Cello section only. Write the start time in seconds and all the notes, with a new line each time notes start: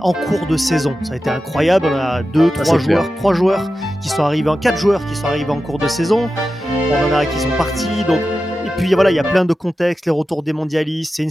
0.14 D4
0.42 C4
0.85 A#3
0.98 A3
1.26 A3
1.54 C#4
1.82 C#4
2.10 A3
2.38 D4
2.67 C4
2.95 A#3
3.23 G3
4.38 A3
4.67 E4
4.95 D4
5.40 C4
5.52 A#3
5.80 A#3
6.08 D4
6.36 D4
6.64 C4
6.92 F4
7.20 E4
7.35 C4
7.78 A3
8.95 F2